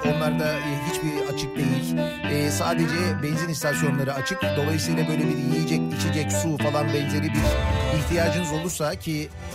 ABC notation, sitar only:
X:1
M:4/4
L:1/8
Q:1/4=110
K:Em
V:1 name="Sitar"
D2 E F G2 C D | E E B,2 C B,2 C | D2 E F G2 C D | E E2 D C B, D C |]